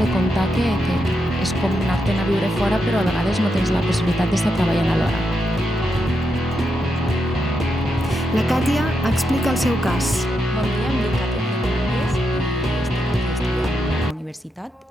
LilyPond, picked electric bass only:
\new Staff \with { instrumentName = "Picked electric bass" } { \clef bass \time 4/4 \key e \major \tempo 4 = 119 e,,8 e,,8 e,,8 e,,8 e,,4 e,,8 b,,8 | a,,8 a,,8 a,,8 a,,8 a,,8 g,8 a,,8 a,,8 | a,,8 a,,8 a,,8 a,,8 a,,4 a,,8 fis,,8 | e,,8 e,,8 e,,8 e,,8 e,,8 d,8 e,,8 e,,8 |
e,,8 e,,8 e,,8 e,,8 e,,4 e,,8 ais,,8 | b,,8 b,,8 b,,8 b,,8 b,,8 a,8 b,,8 b,,8 | b,,8 b,,8 b,,8 b,,8 b,,4 b,,8 dis,8 | }